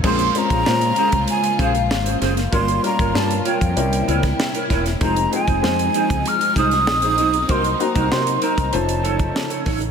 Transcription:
0.03 A#1 C#3 G#3 A#3 C4 C#4 F4 G#4 A#4 C5 C6, kick, crash
0.19 muted clean electric guitar stroke, closed hi-hat
0.35 G#3 C4 C#4 F4 A#4 A#5, muted clean electric guitar stroke, closed hi-hat
0.50 A#1 C#4 G#4 C5, kick, closed hi-hat
0.66 A#2 G#3 C4 C#4 F4 C5, snare
0.81 muted clean electric guitar stroke, closed hi-hat
0.96 C#4 G#4 C5, closed hi-hat
1.12 C2, muted clean electric guitar stroke, kick, closed hi-hat
1.28 G#5, closed hi-hat
1.44 muted clean electric guitar stroke, closed hi-hat
1.59 A#1 C#4 G#4 C5 F5, kick, closed hi-hat
1.75 muted clean electric guitar stroke, closed hi-hat
1.90 G#1, muted clean electric guitar stroke, snare
2.05 C#4 G#4 C5, closed hi-hat
2.21 F#1 C#4 G#4 C5, snare, closed hi-hat
2.37 muted clean electric guitar stroke, snare, closed hi-hat
2.52 G1 A#2 G3 A#3 C#4 F4 A#4 C#5 C6, kick, closed hi-hat
2.68 muted clean electric guitar stroke, closed hi-hat
2.82 G3 A#3 C#4 F4 A#4 A#5, muted clean electric guitar stroke, closed hi-hat
2.99 G1 F4 A#4 C#5, kick, closed hi-hat
3.14 G2 G3 A#3 C#4 F4 A#4 A5, muted clean electric guitar stroke, snare
3.30 muted clean electric guitar stroke, closed hi-hat
3.45 F4 A#4 C#5 G5, closed hi-hat
3.61 F2, muted clean electric guitar stroke, kick, closed hi-hat
3.76 C2 C3 G3 C4 C#4 E4 A#4, closed hi-hat
3.92 muted clean electric guitar stroke, closed hi-hat
4.08 C#2 E4 A#4 C#5, closed hi-hat
4.23 muted clean electric guitar stroke, kick, snare, closed hi-hat
4.40 muted clean electric guitar stroke, snare
4.55 E4 A#4 C#5, closed hi-hat
4.70 E1 E4 A#4 C#5, kick, snare, closed hi-hat
4.86 muted clean electric guitar stroke, snare, closed hi-hat
5.01 F1 F3 G#3 C4 D#4 F4 G#4 C5 A#5, kick, closed hi-hat
5.16 muted clean electric guitar stroke, closed hi-hat
5.31 G#3 C4 D#4 F4 G#4 G#5, muted clean electric guitar stroke, closed hi-hat
5.47 F1 D#4 G#4 C5, kick, closed hi-hat
5.62 F2 G#3 C4 D#4 F4 C5, muted clean electric guitar stroke, snare
5.79 muted clean electric guitar stroke, closed hi-hat
5.94 D#4 G#4 C5, closed hi-hat
6.10 C#2, muted clean electric guitar stroke, kick, closed hi-hat
6.26 F6, closed hi-hat
6.41 muted clean electric guitar stroke, closed hi-hat
6.56 C2 D#4 G#4 C5 D#6, kick, closed hi-hat
6.71 muted clean electric guitar stroke, snare, closed hi-hat
6.87 A#1, muted clean electric guitar stroke, snare
7.02 D#4 G#4 C5, closed hi-hat
7.18 B1 D#4 G#4 C5, closed hi-hat
7.33 muted clean electric guitar stroke, closed hi-hat
7.48 C2 F#3 A#3 C4 D#4 F#4 A#4 C5 C6, kick, closed hi-hat
7.64 muted clean electric guitar stroke, closed hi-hat
7.79 A#3 C4 D#4 F#4 C5 A#5, muted clean electric guitar stroke, closed hi-hat
7.95 C2 D#4 A#4 C5, kick, closed hi-hat
8.11 C3 A#3 C4 D#4 F#4 C5 C6, snare
8.27 muted clean electric guitar stroke, closed hi-hat
8.42 D#4 A#4 C5 A#5, closed hi-hat
8.57 C2, muted clean electric guitar stroke, kick, closed hi-hat
8.72 F1 C#3 F3 A3 C#4 D#4 F4 C5 A5, closed hi-hat
8.88 muted clean electric guitar stroke, closed hi-hat
9.03 F#1 D#4 A4 C#5, closed hi-hat
9.19 muted clean electric guitar stroke, kick, closed hi-hat
9.35 muted clean electric guitar stroke, snare
9.50 D#4 A4 C#5, closed hi-hat
9.66 A1 D#4 A4 C#5, kick, snare, open hi-hat
9.81 muted clean electric guitar stroke, closed hi-hat

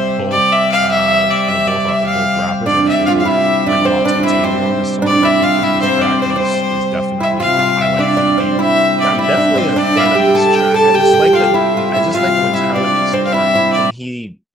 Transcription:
Already playing: C3 G3 C5
0.31 D5
0.53 E5
0.72 F5
0.91 E5
1.30 D5
1.49 E5
1.67 D5
1.88 E5
2.06 F5
2.66 C3 G3 D4 D5
2.88 E5
3.06 F4 F5
3.20 F5
3.25 E4 E5
3.66 D4 D5
3.85 C4 C5
4.05 D4 D5
4.23 E4 E5
4.44 C4 C5
5.02 D4
5.06 D5
5.23 E4 E5
5.42 F4 F5
5.63 E4 E5
5.81 C4 C5
6.01 D5
6.21 C4 C5
6.30 D5
6.36 C4 C5
7.20 E4 E5
7.40 C3 G3 F4 F5
7.59 F4
7.81 E5
7.99 D4 D5
8.17 D4
8.38 C4 C5
8.59 E4 E5
9.00 D5
9.19 E4 E5
9.37 D4
9.56 C4 C5
9.76 D4 D5
9.97 E4 E5 F5
10.04 E4 E5
10.15 G4 G5
10.35 A4 A5
10.55 G5
10.74 A4 A5
10.94 G4 G5
11.13 G4
11.33 F4 F5
11.54 E4 E5
11.77 F4
11.92 E5
11.96 E4
12.12 C3 G3 F4 F5
12.54 E4 E5
12.73 D4 D5
13.13 C4 C5
13.25 F5
13.32 E4 E5
13.55 E4
13.72 D5

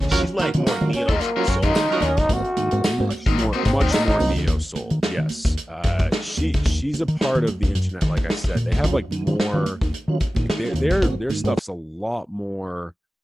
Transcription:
Already playing: C#4
0.00 D2, kick, snare, low conga
0.12 D#2 F#3 C#4 F4 F#4 A#4 C#5, kick, closed hi-hat, tambourine, muted conga, low conga
0.27 closed hi-hat
0.39 D#3 A#3 F#4 A#4, muted fingered electric bass stroke, closed hi-hat, tambourine, muted conga, high conga
0.54 D#3 F#3 C#4 F4, closed hi-hat
0.66 A#3 F#4 A#4, muted fingered electric bass stroke, snare, tambourine, muted conga
0.81 D#3 F#3 C#4 F4, high conga
0.93 C#4, closed hi-hat, tambourine, muted conga, high conga
1.08 D#2 D#3 F#3 C#4 D#4 F4 A#4, kick, closed hi-hat
1.20 A#3, closed hi-hat, muted conga
1.36 F#3 C#4 F4 F#4 A#4 C#5
1.47 F#2 C#4 F#4 A#4 C#5, kick, closed hi-hat, tambourine
1.62 D#3 F#3 C#4 D#4 F4 A#4, kick, closed hi-hat, high conga
1.74 D#3 F#3 C#4 F4 C5, snare, tambourine, muted conga
1.90 F#3 C#4 F4 F#4 A#4 D#5, snare
2.01 D#2 C#4 F4, closed hi-hat, tambourine, muted conga, high conga
2.17 G1 D#4, kick, snare, closed hi-hat, low conga
2.29 G#1 A#3 C4 F#4, kick, closed hi-hat, tambourine, low conga
2.44 closed hi-hat
2.57 G#2 D#3, muted fingered electric bass stroke, closed hi-hat, tambourine, muted conga, high conga
2.71 G#2 A#3 C4 F#4, closed hi-hat
2.84 muted fingered electric bass stroke, snare, tambourine
2.98 G#2 A#3 C4 F#4, high conga
3.10 closed hi-hat, tambourine, high conga
3.26 G#1 G#2 D#3 F#3 C4 D#4 A#4, kick, closed hi-hat
3.38 A#1, closed hi-hat, muted conga, high conga
3.53 F#3 A#3 C4 D#4 F#4 C5, closed hi-hat
3.65 G#2 C4, kick, snare, closed hi-hat, tambourine
3.80 D#2 G#2 D#3 F#3 C4 D#4 A#4, kick, closed hi-hat, high conga
3.91 F#3 C4 D#4 A#4, snare, tambourine
4.06 G#1 D#4, kick, snare, closed hi-hat
4.19 C2 A#3 C4 F#4, open hi-hat, tambourine, high conga
4.36 D2, snare, closed hi-hat, low conga
4.48 D#2, kick, closed hi-hat, muted conga, low conga
4.63 closed hi-hat
4.75 muted fingered electric bass stroke, closed hi-hat, muted conga, high conga
4.90 D#3, closed hi-hat
5.03 muted fingered electric bass stroke, snare, muted conga
5.17 D#3, high conga
5.29 closed hi-hat, muted conga, high conga
5.45 D#2, kick, closed hi-hat
5.57 closed hi-hat
5.83 F#2, kick, snare, closed hi-hat
5.99 kick, closed hi-hat, high conga
6.11 snare, muted conga
6.27 snare, closed hi-hat
6.37 D#2, closed hi-hat, muted conga, high conga
6.54 D2, kick, snare, closed hi-hat, low conga
6.66 D#2, kick, closed hi-hat, muted conga, low conga
6.93 muted fingered electric bass stroke, closed hi-hat, muted conga, high conga
7.08 D#3, closed hi-hat
7.20 muted fingered electric bass stroke, snare
7.35 D#3, closed hi-hat, high conga
7.47 closed hi-hat, muted conga, high conga
7.63 D#2, kick, closed hi-hat
7.75 F#2, closed hi-hat
7.89 closed hi-hat
8.01 D#3, kick, snare, closed hi-hat, muted conga
8.16 kick, closed hi-hat, high conga
8.29 snare, muted conga
8.44 kick, snare, closed hi-hat
8.55 A#2, closed hi-hat, high conga
8.72 D2, kick, snare, closed hi-hat, low conga
8.84 D#2 F#3 C#4 F4, kick, closed hi-hat, low conga
9.11 D#3, muted fingered electric bass stroke, closed hi-hat, high conga
9.27 D#3 F#3 C#4 F4, closed hi-hat
9.39 muted fingered electric bass stroke, snare
9.53 D#3 F#3 C#4 F4, high conga
9.66 closed hi-hat, high conga
9.81 D#2 D#3, kick, closed hi-hat
9.92 muted fingered electric bass stroke, closed hi-hat, muted conga
10.08 D#3 F#3 C#4 F4
10.20 kick, closed hi-hat, muted conga
10.35 A#2 D#3, kick, closed hi-hat, high conga
10.47 D#3, snare, muted conga
10.64 F#3 C#4 F4, snare, closed hi-hat
10.73 D#2 C#4 F4, closed hi-hat, high conga
10.90 G1, kick, snare, closed hi-hat, low conga
11.02 G#1 A#3 C4 F#4, kick, closed hi-hat, muted conga, low conga
11.29 G#2 D#3, muted fingered electric bass stroke, closed hi-hat, muted conga, high conga
11.44 G#2 A#3 C4 F#4, closed hi-hat

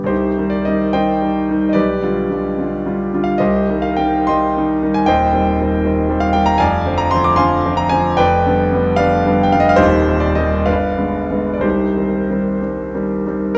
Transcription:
Already playing: G2 D3 B3 G4 G5
0.03 C2 C5
0.08 D#4 G4
0.38 D#3 G3 D#4
0.50 D5
0.65 D#3 G3 D#4 D#5
0.93 D#3 G3 D#4 C5 D#5 G5
1.22 D#3 G3 D#4
1.50 D#3 G3 D#4
1.69 D5 D#5
1.74 B1 G4 B4
2.02 D3 G3 F4
2.30 D3 G3 F4
2.59 D3 G3 F4
2.86 D3 G3 F4
3.13 D3 G3 F4
3.24 F5
3.38 C2 G4 C5 D#5
3.69 D#3 G3 D#4
3.82 F5
3.97 D#3 G3 D#4 G5
4.27 D#3 G3 D#4 D#5 G5 C6
4.57 D#3 G3 D#4
4.83 D#3 G3 D#4
4.94 G#5
5.06 D#1 D#2 C5 D#5 G5
5.33 D#3 G3 C4
5.62 D#3 G3 C4
5.85 D#3 G3 C4
6.09 D#3 G3 C4
6.20 F5
6.33 D#3 G3 C4 G5
6.46 A#5
6.58 F1 F2 D5 F5 G#5
6.86 D3 F3 C4
6.98 A#5
7.11 D3 F3 C4 C6
7.24 D6
7.36 D3 F3 C4 F5 G#5 C6
7.65 D3 F3 C4
7.77 A#5
7.89 D3 F3 C4 G#5
8.17 F1 F2 B4 D5 G5
8.46 D3 G3 B3
8.72 D3 G3 B3
8.96 D3 G3 B3 B4 D5 F5
9.26 D3 G3 B3
9.43 G5
9.52 D3 G3 B3 F5
9.60 D#5
9.69 F5
9.76 D#1 D#2 D#4 G4 C5
10.08 D#3 G3 C4
10.20 D5
10.35 D#3 G3 C4 D#5
10.66 G1 B4 D5 F5
10.97 D3 G#3 B3
11.30 D3 G#3 B3
11.54 D5
11.59 C2 D#4 G4 C5
11.97 D#3 G3 C4
12.30 D#3 G3 C4
12.62 D#3 G3 C4
12.95 D#3 G3 C4
13.27 D#3 G3 C4

